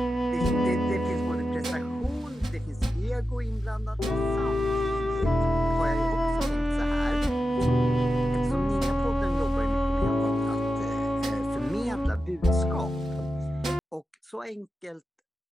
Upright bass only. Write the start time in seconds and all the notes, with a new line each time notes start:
Already playing: B1
0.44 E2
2.03 D2
2.41 G#1
2.82 A1
5.22 E1
7.24 D2
7.61 E1
10.02 A1
12.05 D#2
12.44 D2